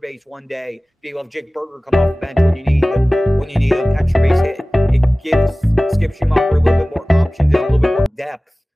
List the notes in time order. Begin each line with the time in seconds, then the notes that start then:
1.93 E1 G4 D5 E5
2.08 muted hollow-body jazz guitar stroke
2.22 muted hollow-body jazz guitar stroke, muted fingered electric bass stroke
2.37 E2 G4 D5 E5
2.52 muted hollow-body jazz guitar stroke
2.66 D2, muted hollow-body jazz guitar stroke
2.83 G4 D5 E5
2.96 B1, muted hollow-body jazz guitar stroke
3.12 G4 D5 E5
3.26 G1
3.42 muted hollow-body jazz guitar stroke
3.55 A1, muted hollow-body jazz guitar stroke
3.71 G4 D5 E5
3.85 G1
4.00 E1, muted hollow-body jazz guitar stroke
4.15 D#1 G4 D5 E5
4.30 E1 G4 D5 F#5
4.44 muted hollow-body jazz guitar stroke
4.59 muted hollow-body jazz guitar stroke
4.74 G1 G4 D5 E5
4.88 B1, muted hollow-body jazz guitar stroke
5.03 muted hollow-body jazz guitar stroke
5.33 G1 G4 D5 E5
5.48 muted hollow-body jazz guitar stroke
5.63 A1
5.78 G4 D5 E5
5.92 G1, muted hollow-body jazz guitar stroke
6.08 muted fingered electric bass stroke
6.22 G1, muted hollow-body jazz guitar stroke
6.36 G4 D5 F#5
6.51 D#1, muted hollow-body jazz guitar stroke
6.65 E1 G4 D5 E5
6.81 muted hollow-body jazz guitar stroke
6.95 muted fingered electric bass stroke, muted hollow-body jazz guitar stroke
7.10 E2 G4 D5 E5
7.25 muted hollow-body jazz guitar stroke
7.40 D2, muted hollow-body jazz guitar stroke
7.54 G4 D5 E5
7.69 B1, muted hollow-body jazz guitar stroke
7.83 F#4 C#5 D#5
7.94 G4 D5 E5
7.99 G1